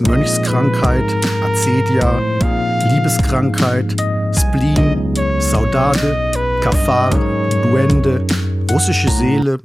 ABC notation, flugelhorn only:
X:1
M:6/8
L:1/8
Q:3/8=51
K:Dbmix
V:1 name="Flugelhorn"
e c B3 =c | f3 z3 | e d d e c e | d3 z3 |]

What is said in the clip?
Mönchskrankheit, Acedia, Liebeskrankheit, Spleen, Saudade, Kafar, Duende, russische Seele,